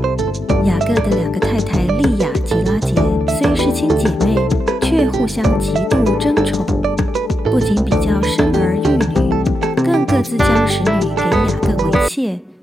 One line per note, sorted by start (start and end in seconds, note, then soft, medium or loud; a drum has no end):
0.00 0.20 C2 medium
0.00 0.26 G3 medium
0.00 0.27 C4 medium
0.00 0.27 E4 medium
0.00 0.28 A4 loud
0.00 0.13 C5 medium
0.19 0.44 G1 medium
0.19 0.29 A4 medium
0.19 low conga medium
0.19 shaker soft
0.34 shaker medium
0.48 0.98 G1 loud
0.48 1.00 G3 medium
0.48 1.00 A3 medium
0.48 1.01 D4 medium
0.48 1.01 A4 medium
0.48 0.60 D5 medium
0.48 kick loud
0.48 low conga medium
0.48 shaker medium
0.81 0.91 E5 medium
0.81 shaker medium
0.96 1.34 A1 medium
0.96 1.06 D5 medium
0.96 kick medium
0.96 cross-stick loud
0.96 low bongo medium
0.96 shaker medium
1.10 2.12 G3 medium
1.10 2.12 A3 medium
1.10 2.13 D4 medium
1.10 2.13 A4 medium
1.10 1.22 B4 medium
1.10 high bongo medium
1.10 shaker medium
1.42 1.68 G1 loud
1.42 1.52 A4 medium
1.42 cross-stick loud
1.42 high bongo medium
1.42 shaker medium
1.58 low bongo medium
1.58 shaker medium
1.73 2.12 G1 loud
1.73 kick medium
1.73 low conga medium
1.73 shaker medium
1.89 1.99 D5 medium
2.03 kick loud
2.03 cross-stick medium
2.03 low bongo medium
2.03 shaker medium
2.20 2.30 B4 medium
2.20 high bongo medium
2.20 shaker medium
2.35 kick medium
2.35 high bongo medium
2.35 shaker medium
2.51 2.77 A1 medium
2.51 2.61 A4 medium
2.66 2.76 A4 medium
2.66 low conga medium
2.66 shaker medium
2.82 2.94 C2 medium
2.82 shaker medium
2.96 3.36 D2 loud
2.96 3.47 E3 medium
2.96 3.48 A3 medium
2.96 3.48 D4 medium
2.96 3.04 G#4 medium
2.96 3.07 D5 medium
2.96 kick loud
2.96 low conga medium
2.96 shaker medium
3.05 3.52 A4 medium
3.28 3.38 E5 medium
3.28 shaker medium
3.43 3.82 E2 medium
3.43 3.54 D5 medium
3.43 kick medium
3.43 cross-stick loud
3.43 low bongo medium
3.43 shaker medium
3.57 4.20 E3 medium
3.57 4.20 A3 medium
3.57 4.21 D4 medium
3.57 4.21 G4 medium
3.57 3.69 B4 medium
3.57 high bongo medium
3.57 shaker medium
3.90 4.15 D2 medium
3.90 4.00 A4 medium
3.90 high bongo medium
3.90 shaker medium
4.05 cross-stick medium
4.05 low bongo medium
4.05 shaker medium
4.20 4.59 C2 loud
4.20 5.21 G3 medium
4.20 5.22 C4 medium
4.20 5.22 E4 medium
4.20 5.23 A4 medium
4.20 low conga medium
4.20 shaker medium
4.37 4.46 C5 medium
4.50 kick loud
4.50 low bongo medium
4.50 shaker medium
4.67 4.77 B4 medium
4.67 cross-stick medium
4.67 high bongo medium
4.67 shaker medium
4.82 5.15 C2 loud
4.82 cross-stick medium
4.82 high bongo medium
4.82 shaker medium
4.99 5.08 A4 medium
5.13 5.39 G1 medium
5.13 5.24 G4 medium
5.13 low conga medium
5.13 shaker medium
5.29 shaker medium
5.43 5.83 G1 loud
5.43 5.95 G3 medium
5.43 5.95 A3 medium
5.43 5.96 D4 medium
5.43 5.52 G#4 medium
5.43 5.55 D5 medium
5.43 kick loud
5.43 low conga medium
5.43 shaker medium
5.52 5.99 A4 loud
5.76 5.86 E5 medium
5.76 shaker medium
5.91 6.29 A1 medium
5.91 6.01 D5 medium
5.91 kick medium
5.91 cross-stick loud
5.91 low bongo medium
5.91 shaker medium
6.05 7.07 G3 medium
6.05 7.07 A3 medium
6.05 7.08 D4 medium
6.05 6.14 G#4 medium
6.05 6.16 B4 medium
6.05 high bongo medium
6.05 shaker medium
6.14 7.11 A4 loud
6.37 6.63 G1 loud
6.37 6.47 A4 medium
6.37 cross-stick loud
6.37 high bongo medium
6.37 shaker medium
6.53 low bongo medium
6.53 shaker medium
6.68 7.07 G1 loud
6.68 kick medium
6.68 low conga medium
6.68 shaker medium
6.84 6.94 D5 medium
6.98 kick loud
6.98 cross-stick medium
6.98 low bongo medium
6.98 shaker medium
7.15 7.25 B4 medium
7.15 high bongo medium
7.15 shaker medium
7.30 kick medium
7.30 high bongo medium
7.30 shaker medium
7.46 7.72 A1 medium
7.46 7.55 A4 medium
7.61 7.71 A4 medium
7.61 low conga medium
7.61 shaker medium
7.77 7.89 C2 medium
7.77 shaker medium
7.90 8.31 D2 loud
7.90 8.42 E3 medium
7.90 8.43 A3 medium
7.90 8.43 D4 medium
7.90 8.43 A4 medium
7.90 8.02 D5 medium
7.90 kick loud
7.90 low conga medium
7.90 shaker medium
8.23 8.33 B4 medium
8.23 shaker medium
8.38 8.77 E2 loud
8.38 8.48 A4 medium
8.38 kick medium
8.38 cross-stick loud
8.38 low bongo medium
8.38 shaker medium
8.52 9.15 E3 medium
8.52 9.14 A3 medium
8.52 9.16 D4 medium
8.52 8.64 G4 medium
8.52 9.16 A4 medium
8.52 high bongo medium
8.52 shaker medium
8.85 9.10 D2 loud
8.85 8.95 G4 medium
8.85 high bongo medium
8.85 shaker medium
9.01 cross-stick loud
9.01 low bongo medium
9.01 shaker medium
9.14 9.54 C2 loud
9.14 9.22 D#3 medium
9.14 10.17 A3 medium
9.14 10.17 C4 medium
9.14 10.17 G4 medium
9.14 kick medium
9.14 low conga medium
9.14 shaker medium
9.21 10.19 E3 medium
9.32 9.41 A4 medium
9.45 kick medium
9.45 low bongo medium
9.45 shaker medium
9.62 9.72 A4 medium
9.62 cross-stick medium
9.62 high bongo medium
9.62 shaker medium
9.77 10.03 C3 medium
9.77 cross-stick medium
9.77 high bongo medium
9.77 shaker medium
9.94 10.03 G4 medium
10.08 10.22 G2 loud
10.08 10.18 G4 medium
10.08 low conga medium
10.08 shaker medium
10.24 shaker medium
10.38 10.88 G1 loud
10.38 11.40 D3 medium
10.38 11.40 G3 medium
10.38 11.41 A3 medium
10.38 10.66 D4 loud
10.38 12.08 G4 medium
10.38 11.41 G4 medium
10.38 12.08 A4 medium
10.38 12.08 D5 medium
10.38 12.08 A5 medium
10.38 kick loud
10.38 low conga medium
10.38 shaker medium
10.55 10.65 A4 medium
10.55 shaker soft
10.70 10.80 G4 medium
10.70 shaker medium
10.85 11.24 A1 medium
10.85 10.99 E4 medium
10.85 cross-stick loud
10.85 low bongo medium
10.85 shaker medium
11.01 high bongo medium
11.01 shaker medium
11.17 11.30 D4 medium
11.17 11.27 A4 medium
11.17 shaker soft
11.32 11.57 G1 medium
11.32 11.46 B3 medium
11.32 11.42 A4 medium
11.32 kick medium
11.32 cross-stick loud
11.32 high bongo medium
11.32 low bongo medium
11.32 shaker medium
11.48 low bongo medium
11.48 shaker medium
11.63 12.02 G1 loud
11.63 kick medium
11.63 low conga medium
11.63 shaker medium
11.79 11.88 B4 medium
11.79 shaker soft
11.93 12.08 B3 medium
11.93 12.04 D5 medium
11.93 kick loud
11.93 cross-stick medium
11.93 low bongo medium
11.93 shaker medium